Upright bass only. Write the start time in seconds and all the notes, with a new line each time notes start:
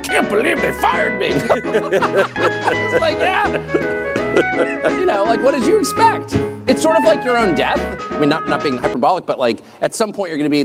Already playing: C#2
0.20 B1
0.56 C#2
0.93 B1
1.29 D#2
1.65 E2
2.01 B2
2.37 A2
2.73 G#2
3.09 E2
3.44 D#2
3.81 C#2
4.16 B1
4.53 E2
4.88 C#2
5.11 muted upright bass stroke
5.25 D#2
5.60 E2
5.95 A2
6.32 G#2
6.67 F#2
7.03 E2
7.39 B1
7.74 C#2
8.10 D#2
8.46 B1
8.83 E1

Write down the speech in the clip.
can't believe they fired me. I was like, yeah. you know, like, what did you expect? It's sort of like your own death. I mean, not, not being hyperbolic, but like, at some point, you're going to be,